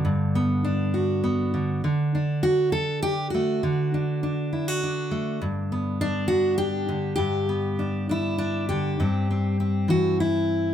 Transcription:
0.00 1.53 D3 medium
0.00 0.64 D4 medium
0.05 1.81 G2 medium
0.35 1.22 B3 medium
0.65 2.14 D4 medium
0.94 1.81 F#4 soft
1.24 1.81 B3 soft
1.54 1.83 D3 medium
1.84 3.62 D3 medium
2.15 3.94 D4 soft
2.43 2.72 F#4 medium
2.72 3.02 A4 medium
3.03 3.30 G4 loud
3.30 4.51 F#4 medium
3.34 3.61 A3 medium
3.63 6.87 D3 medium
3.94 4.23 D4 soft
4.23 4.83 D4 soft
4.53 4.68 E4 soft
4.68 5.42 F#4 soft
4.83 6.01 D4 soft
5.11 5.38 A3 medium
5.42 7.17 G2 medium
5.72 7.16 B3 soft
6.01 6.89 D4 medium
6.28 6.57 F#4 medium
6.58 7.14 G4 loud
6.89 8.69 D3 medium
7.16 8.96 G2 medium
7.16 8.07 G4 medium
7.49 8.97 B3 soft
7.79 8.08 D4 soft
8.09 8.37 D4 soft
8.09 8.68 E4 medium
8.38 9.00 D4 medium
8.69 9.00 D3 medium
8.69 9.90 G4 medium
9.00 10.73 G2 medium
9.00 9.29 C4 soft
9.31 9.59 C4 soft
9.60 10.73 C4 soft
9.88 10.73 E3 medium
9.88 10.20 F#4 medium
10.20 10.73 E4 medium

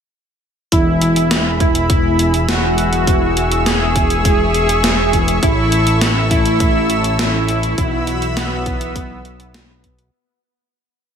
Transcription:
0.72 5.40 E1 medium
0.72 2.45 E3 medium
0.72 2.45 G#3 medium
0.72 2.45 B3 medium
0.72 2.45 E4 medium
0.72 1.49 E4 loud
0.72 5.39 G#4 medium
0.72 7.74 E5 medium
0.72 3.05 B5 medium
0.72 5.39 E6 medium
0.72 kick loud
0.72 closed hi-hat medium
1.01 closed hi-hat medium
1.16 closed hi-hat medium
1.31 snare loud
1.31 closed hi-hat medium
1.60 2.37 E4 medium
1.60 kick loud
1.60 closed hi-hat medium
1.75 closed hi-hat medium
1.90 kick loud
1.90 closed hi-hat medium
2.19 closed hi-hat medium
2.34 closed hi-hat medium
2.48 3.04 E3 loud
2.48 3.04 G#3 medium
2.48 3.04 B3 medium
2.48 3.04 E4 loud
2.48 3.54 F#4 loud
2.48 snare loud
2.48 closed hi-hat medium
2.78 closed hi-hat medium
2.93 closed hi-hat medium
3.07 4.51 E3 medium
3.07 4.51 G#3 medium
3.07 4.51 B3 medium
3.07 4.51 E4 loud
3.07 7.74 C#6 medium
3.07 kick loud
3.07 closed hi-hat medium
3.37 closed hi-hat medium
3.52 closed hi-hat medium
3.66 5.31 G#4 loud
3.66 snare loud
3.66 closed hi-hat medium
3.96 kick loud
3.96 closed hi-hat medium
4.10 closed hi-hat medium
4.25 kick loud
4.25 closed hi-hat medium
4.54 4.68 E3 medium
4.54 4.68 G#3 medium
4.54 4.68 B3 medium
4.54 4.68 G#4 loud
4.54 closed hi-hat medium
4.69 closed hi-hat medium
4.84 snare loud
4.84 closed hi-hat medium
5.13 5.39 A2 medium
5.13 5.39 E3 medium
5.13 5.39 G#3 medium
5.13 5.39 B3 medium
5.13 5.39 E4 loud
5.13 kick medium
5.13 closed hi-hat medium
5.28 closed hi-hat medium
5.43 7.75 A1 medium
5.43 7.16 A2 medium
5.43 7.16 E3 medium
5.43 7.16 A3 medium
5.43 7.16 C#4 medium
5.43 6.19 E4 loud
5.43 7.16 E4 medium
5.43 7.76 A4 medium
5.43 7.76 E6 medium
5.43 kick loud
5.43 closed hi-hat medium
5.72 closed hi-hat medium
5.87 closed hi-hat medium
6.01 snare loud
6.01 closed hi-hat medium
6.31 7.07 E4 loud
6.31 kick loud
6.31 closed hi-hat medium
6.46 closed hi-hat medium
6.60 kick loud
6.60 closed hi-hat medium
6.90 closed hi-hat medium
7.04 closed hi-hat medium
7.19 7.74 A2 loud
7.19 7.74 E3 medium
7.19 7.74 A3 medium
7.19 7.74 C#4 medium
7.19 8.25 E4 loud
7.19 7.74 E4 loud
7.19 snare loud
7.19 closed hi-hat medium
7.49 closed hi-hat medium
7.63 closed hi-hat medium
7.78 10.10 B1 medium
7.78 9.21 B2 medium
7.78 9.21 E3 medium
7.78 9.21 F#3 medium
7.78 9.21 B3 medium
7.78 9.21 E4 loud
7.78 10.11 F#4 medium
7.78 10.11 E5 medium
7.78 10.11 B5 medium
7.78 10.11 E6 medium
7.78 kick loud
7.78 closed hi-hat medium
8.07 closed hi-hat medium
8.22 closed hi-hat medium
8.37 10.01 B3 loud
8.37 snare loud
8.37 closed hi-hat medium
8.66 kick loud
8.66 closed hi-hat medium
8.81 closed hi-hat medium
8.96 kick loud
8.96 closed hi-hat medium
9.25 closed hi-hat medium
9.40 closed hi-hat medium
9.54 snare loud
9.54 closed hi-hat medium
9.84 kick medium
9.84 closed hi-hat medium
9.99 closed hi-hat medium

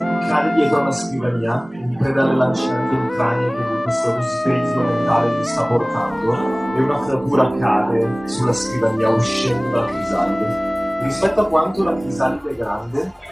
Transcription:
0.00 1.12 E3 medium
0.00 2.22 F3 medium
0.00 2.24 A3 medium
0.00 0.02 C4 medium
0.00 1.11 C4 medium
0.00 2.26 E4 medium
0.00 2.58 G4 medium
0.00 1.12 A4 medium
0.00 1.30 F5 loud
2.22 2.51 F3 medium
2.22 2.52 A3 medium
2.22 2.52 C4 medium
2.22 2.53 E4 medium
2.27 2.53 C5 medium
2.54 3.65 G3 medium
2.54 3.66 B3 medium
2.54 3.66 C4 medium
2.54 3.67 E4 medium
2.59 3.11 A4 loud
2.59 3.68 A4 medium
3.09 3.51 B4 medium
3.49 3.56 C#5 medium
3.55 3.85 D5 loud
3.87 4.20 E5 loud
4.19 4.84 D#5 loud
4.45 4.74 F3 medium
4.45 4.75 B3 medium
4.45 4.76 C#4 medium
4.45 4.76 D#4 medium
4.50 4.77 G#4 medium
4.77 5.06 F3 medium
4.77 5.07 B3 medium
4.77 5.07 C#4 medium
4.77 5.08 D#4 medium
4.82 5.09 B4 medium
4.82 5.48 D5 loud
5.10 6.21 E3 medium
5.10 6.21 A#3 medium
5.10 6.22 C4 medium
5.10 6.22 D4 medium
5.14 6.23 A4 medium
5.47 5.77 E5 medium
5.79 6.12 C5 medium
6.11 6.31 A#4 medium
6.29 7.36 A4 medium
6.37 7.22 G3 medium
6.37 7.23 B3 medium
6.37 7.23 C4 medium
6.37 7.24 E4 medium
6.42 7.24 A4 medium
7.33 7.62 G3 medium
7.33 7.63 B3 medium
7.33 7.63 C4 medium
7.33 7.64 E4 medium
7.38 7.64 G4 loud
7.65 8.76 G3 medium
7.65 8.76 C4 medium
7.65 8.77 D4 medium
7.65 8.77 E4 medium
7.69 8.78 A4 medium
8.02 8.35 G4 medium
8.34 8.55 A4 medium
8.53 8.67 B4 medium
8.65 8.96 C5 medium
8.98 9.50 D5 medium
9.24 10.09 G3 medium
9.24 10.10 C4 medium
9.24 10.10 D4 medium
9.24 10.11 E4 medium
9.29 10.12 G4 medium
9.48 9.62 B4 medium
9.61 9.81 C5 medium
9.79 9.94 D5 medium
9.93 11.83 E5 loud
10.20 11.31 G3 medium
10.20 11.32 B3 medium
10.20 11.32 D4 medium
10.20 11.33 E4 medium
10.25 11.33 B4 medium
11.80 12.35 G3 medium
11.80 12.35 B3 medium
11.80 12.35 D4 medium
11.80 12.35 E4 medium
11.84 12.35 B4 medium

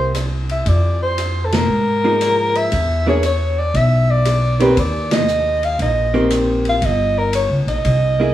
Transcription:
0.00 0.62 C2 medium
0.00 0.11 A#3 medium
0.00 0.11 E4 medium
0.00 0.12 G4 medium
0.00 0.12 C5 loud
0.15 cross-stick medium
0.15 hi-hat pedal medium
0.15 ride medium
0.49 0.70 E5 medium
0.49 ride soft
0.66 1.65 F2 medium
0.66 1.02 D5 medium
0.66 kick soft
0.66 ride medium
1.02 1.46 C5 medium
1.18 hi-hat pedal medium
1.18 ride medium
1.45 1.56 A4 medium
1.52 2.58 A#4 medium
1.52 snare medium
1.52 ride medium
1.68 2.67 G#2 medium
2.04 2.69 F3 soft
2.04 2.69 A#3 medium
2.04 2.69 D#4 medium
2.04 2.69 G#4 medium
2.21 cross-stick medium
2.21 hi-hat pedal medium
2.21 ride medium
2.55 3.07 E5 medium
2.55 ride soft
2.72 3.70 E2 medium
2.72 kick soft
2.72 ride medium
3.07 3.21 E3 medium
3.07 3.22 A#3 medium
3.07 3.22 D4 medium
3.07 3.22 G#4 medium
3.07 3.23 C#5 medium
3.23 3.60 C#5 medium
3.23 hi-hat pedal medium
3.23 ride medium
3.59 3.77 D5 medium
3.74 4.73 B1 medium
3.74 4.12 E5 loud
3.74 kick soft
3.74 ride soft
4.10 4.64 D5 medium
4.25 cross-stick medium
4.25 hi-hat pedal soft
4.25 ride medium
4.60 4.75 D#3 medium
4.60 4.75 A#3 medium
4.60 4.76 C4 medium
4.60 4.76 G4 medium
4.60 4.81 B4 medium
4.60 ride soft
4.77 5.75 D#2 medium
4.77 5.15 D5 loud
4.77 kick soft
4.77 ride medium
5.11 5.66 D#5 loud
5.11 snare medium
5.11 ride medium
5.28 hi-hat pedal medium
5.63 5.80 F5 loud
5.63 ride soft
5.79 6.77 A#1 medium
5.79 6.27 D#5 medium
5.79 kick soft
5.79 ride soft
6.14 6.78 D#3 medium
6.14 6.78 A#3 medium
6.14 6.78 C4 medium
6.14 6.79 G4 medium
6.30 cross-stick medium
6.30 hi-hat pedal medium
6.30 ride medium
6.65 ride soft
6.69 6.87 F5 medium
6.82 7.46 G1 medium
6.82 7.20 D#5 loud
6.82 kick soft
6.82 ride medium
7.18 7.34 A#4 medium
7.33 7.50 C#5 medium
7.33 hi-hat pedal medium
7.33 ride medium
7.50 7.65 C#2 medium
7.66 7.82 A#1 medium
7.66 8.34 D#5 medium
7.66 ride soft
7.85 8.34 C2 medium
7.85 kick soft
7.85 ride medium
8.20 8.34 A#3 medium
8.20 8.34 E4 medium
8.20 8.34 G#4 medium

